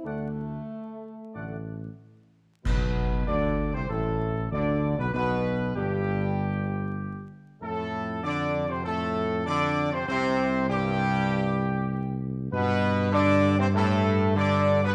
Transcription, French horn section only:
X:1
M:4/4
L:1/16
Q:1/4=97
K:G
V:1 name="French horn section"
A,12 z4 | B,4 D3 C A,4 D3 B, | B,4 G,8- G,2 z2 | A,4 D3 C A,4 D3 C |
C4 G,8- G,2 z2 | B,4 D3 C A,4 D3 B, |]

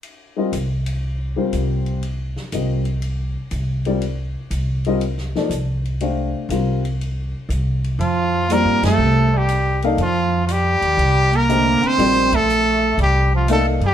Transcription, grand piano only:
X:1
M:4/4
L:1/8
Q:"Swing" 1/4=120
K:Fmix
V:1 name="Grand piano"
z [G,CFBe] z3 [G,CFBc]3 | z2 [G,CFBe] z4 [G,CFBd] | z3 [G,CFBe] z [F,B,EAd] z2 | [A,DGcf]2 [G,CFBf] z4 z |
z2 [G,CFcd]3 z2 [B,EAdf] | z6 [D,A,Gce]2 | [G,CFBd] z4 z [B,EAdf] z |]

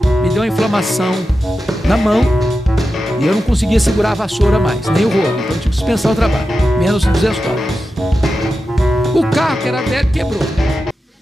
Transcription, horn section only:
X:1
M:4/4
L:1/16
Q:"Swing 16ths" 1/4=110
K:Bmix
V:1 name="Horn section"
z16 | z16 | z3 [FA=d] z2 [FA^d] z8 z | z3 [DFB] z2 [DFA] z8 z |
z16 |]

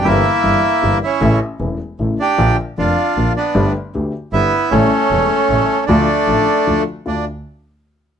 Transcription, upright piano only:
X:1
M:3/4
L:1/8
Q:1/4=154
K:Dm
V:1 name="Upright piano" clef=bass
[G,,,G,,E,G,B,G] z [G,,,G,,E,G,B,G] z [G,,,G,,E,G,B,G] z | [A,,,A,,^C,E,A,E] z [E,,,E,,C,E,A,E] z [A,,,A,,C,E,A,E] z | [B,,,B,,D,F,B,F] z [F,,,F,,D,F,B,F] z [B,,,B,,D,F,B,F] z | [G,,,G,,D,A,=B,G] z [D,,D,A,B,G] z [G,,,G,,D,A,B,G] z |
[A,,,A,,^C,G,A,E] z [E,,,E,,C,G,A,E] z [A,,,A,,C,G,A,E] z | [D,,D,F,A,F] z [A,,,A,,D,F,A,F] z [D,,D,F,A,F] z | [D,,A,DF] z4 z |]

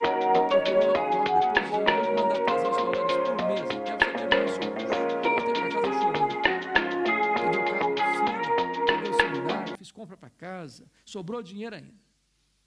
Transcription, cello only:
X:1
M:4/4
L:1/16
Q:1/4=98
K:Bbm
V:1 name="Cello" clef=bass
E,,2 E,,3 z E,,4 D,,2 D,,2 =A,,2 | B,,2 B,,3 z B,,2 A,,2 B,, B,, z G,, A,, =A,, | B,,3 B,,3 C,2 B,,2 F,,2 A,,2 =A,,2 | B,,3 D,3 B,,2 F,,2 A,,4 =D,,2 |]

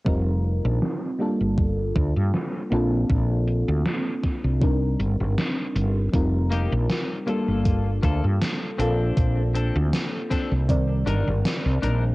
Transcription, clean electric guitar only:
X:1
M:4/4
L:1/16
Q:"Swing 16ths" 1/4=79
K:Bb
V:1 name="Clean electric guitar"
z16 | z16 | z2 [B,EG] z3 [B,FA]4 [B,FA] z3 [CDA]2- | [CDA]2 [CDA] z3 [CDA] z3 [DEB] z3 [DEB] z |]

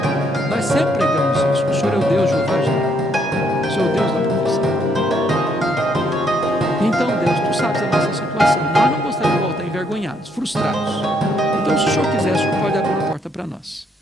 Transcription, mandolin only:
X:1
M:4/4
L:1/16
Q:1/4=91
K:Fm
V:1 name="Mandolin"
g2 f4 e8 f b- | b3 a3 g2 =e6 c d | e2 f e c d e4 f2 a2 f b | [efa] z2 [efa] z [efa] z2 [efa] z6 z |
[K:Ab] e c2 d2 e2 f g b2 a3 z2 |]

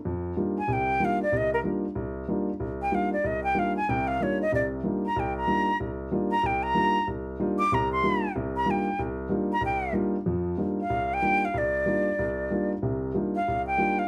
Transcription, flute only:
X:1
M:4/4
L:1/8
Q:"Swing" 1/4=188
K:Cm
V:1 name="Flute"
z3 a g2 f d | e B z6 | z g f d e g f a | g f _d e =d z2 b |
g b3 z3 b | g b3 z3 d' | b c'3 z b g2 | z3 b g2 z2 |
z3 f2 g2 f | d6- d z | z3 f2 g2 f |]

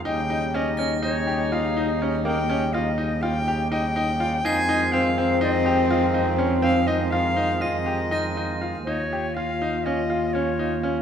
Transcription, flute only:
X:1
M:9/8
L:1/8
Q:3/8=82
K:Ebmix
V:1 name="Flute"
g2 e2 d2 f2 z | g2 e2 g2 g3 | a2 f2 e2 e2 z | f e f2 e4 z |
d2 f2 e2 d2 z |]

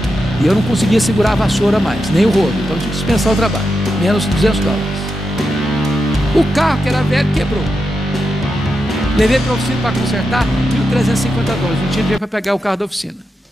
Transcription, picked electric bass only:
X:1
M:4/4
L:1/8
Q:"Swing" 1/4=79
K:Glyd
V:1 name="Picked electric bass" clef=bass
B,,,,3 =C,,,3 F,,,2 | G,,,3 G,,,3 D,,2 | G,,,3 G,,,3 C,, D,, | [K:Clyd] B,,,,3 C,,,3 F,,,2 |]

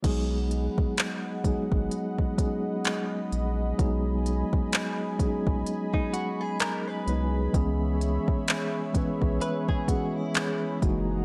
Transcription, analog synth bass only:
X:1
M:4/4
L:1/16
Q:"Swing 16ths" 1/4=64
K:B
V:1 name="Analog synth bass" clef=bass
B,,,3 z3 G,,, G,,, z6 A,,,2 | B,,,3 z3 A,,, A,,, z6 =C,,2 | C,,3 z3 B,,, B,,, z6 F,,,2 |]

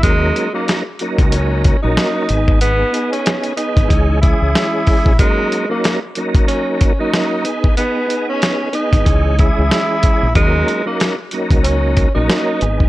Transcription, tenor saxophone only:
X:1
M:4/4
L:1/16
Q:"Swing 16ths" 1/4=93
K:D#phr
V:1 name="Tenor saxophone"
G,3 A,2 z3 C3 D4- D | B,3 C3 D4 E6 | G,3 A,2 z3 C3 D4- D | B,3 C3 D4 E6 |
G,3 A,2 z3 C3 D4- D |]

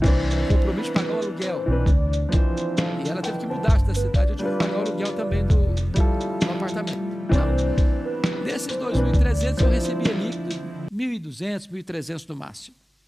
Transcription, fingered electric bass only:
X:1
M:4/4
L:1/16
Q:"Swing 16ths" 1/4=66
K:C
V:1 name="Fingered electric bass" clef=bass
C,,2 z4 z B,,, D,,2 z6 | G,,,2 z4 z F,,, F,,,2 z6 | C,,2 z4 z B,,, D,,2 z6 |]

